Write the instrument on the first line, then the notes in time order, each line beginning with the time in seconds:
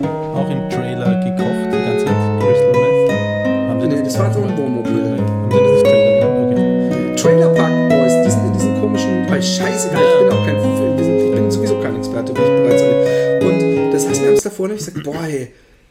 steel-string acoustic guitar
0.03 D#3
0.36 F#3
0.72 F#4
1.05 F#3
1.39 A3 F#4
1.73 G#4
2.07 G#2 A4
2.40 C#3 B4
2.74 B4
3.09 G#2 D#5
3.45 C4
4.14 A2
4.48 A3
4.85 C#4
5.18 G#2
5.51 G#3 B4
5.85 C#5
6.21 B2
6.56 F#3
6.91 D#4
7.24 E3
7.56 B3 D#5
7.90 E5
8.25 G#2
8.60 C4
8.94 D#4
9.28 F#3
9.60 F#4 A4
9.96 B4
10.30 G#2 C5
10.63 C4
10.98 G#4
11.32 G#2
11.66 C4
12.35 C#3 C#4 B4
12.71 C#5
13.06 D#5
13.41 E3 G#4
13.76 D#3
14.09 C#3 G#4